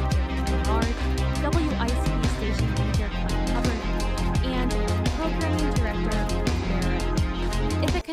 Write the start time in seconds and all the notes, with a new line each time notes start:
Already playing: C4 D#4 G4
0.12 C2 C3, kick, closed hi-hat
0.29 C2 C3
0.47 C2 D#3, closed hi-hat
0.65 C2 C3, closed hi-hat
0.82 G1 C4, kick, snare, closed hi-hat
1.00 C2 C3
1.18 C2 G3, closed hi-hat
1.35 C2 C3, closed hi-hat
1.53 C2 C3, kick, snare, closed hi-hat
1.70 C2 C3, high tom
1.88 C2 C3, closed hi-hat
2.06 G1 C3, closed hi-hat, mid tom
2.23 G1 C3, kick, snare, closed hi-hat
2.41 A#1 G3
2.58 C2 D#3, closed hi-hat, mid tom
2.76 C2 G3, closed hi-hat, mid tom
2.94 F1 F3 G#3 D#4 G#4, kick, closed hi-hat
3.12 F1 F3
3.29 F1 G#3, closed hi-hat
3.47 F1 F3, closed hi-hat
3.65 F2 F4, kick, snare, closed hi-hat
3.82 F1 F3
4.00 F1 C4, closed hi-hat
4.18 F1 F3, closed hi-hat
4.35 F1 F3, kick, closed hi-hat
4.53 F1 F3
4.70 F1 G#3, closed hi-hat
4.88 F2 F3, closed hi-hat
5.06 F1 F4, kick, snare, closed hi-hat
5.24 F1 F3
5.41 F2 C4, closed hi-hat
5.59 F1 F3, closed hi-hat
5.76 F1 F3, kick, closed hi-hat
5.94 F1 F3
6.12 F1 G#3, closed hi-hat
6.29 F1 F3, closed hi-hat
6.47 F2 F4, kick, snare, closed hi-hat
6.64 F1 F3
6.82 F1 C4, closed hi-hat
6.99 F1 F3, closed hi-hat
7.17 F1 F3, kick, closed hi-hat
7.35 F1 F3
7.52 F1 G#3, closed hi-hat
7.70 F2 F3, closed hi-hat
7.88 F1 F4, kick, snare, closed hi-hat